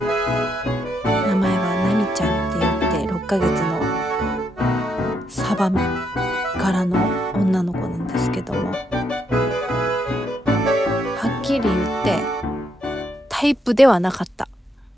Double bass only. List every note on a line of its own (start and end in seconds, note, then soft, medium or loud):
0.25 0.42 B1 medium
0.63 0.80 B1 medium
1.04 1.21 A1 medium
1.42 1.59 A1 medium
1.81 1.98 E1 medium
2.21 2.36 D2 medium
2.60 2.75 D2 medium
2.81 2.96 D2 medium
3.41 3.57 D2 medium
3.80 3.97 A1 medium
4.19 4.36 D2 medium
4.59 4.75 B1 medium
4.97 5.14 F#1 medium
5.35 5.52 B1 medium
5.74 5.91 E2 medium
6.13 6.30 B1 medium
6.54 6.70 E2 medium
6.93 7.10 A1 medium
7.33 7.49 A1 medium
7.73 7.89 E1 medium
7.94 8.12 A1 soft
8.13 8.29 B1 medium
8.52 8.68 F#1 medium
8.90 9.07 B1 medium
9.30 9.46 B1 medium
9.68 9.85 B1 medium
10.07 10.24 B1 medium
10.46 10.63 A1 medium
10.86 11.02 A1 medium
11.24 11.41 E1 medium
11.44 11.62 C2 soft
11.63 11.80 D2 medium
12.02 12.19 A1 medium
12.42 12.59 D2 medium
12.83 12.99 D2 soft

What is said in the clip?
名前はナミちゃんって言って6ヶ月の サバ柄の女の子なんですけどもはっきり言ってタイプではなかった。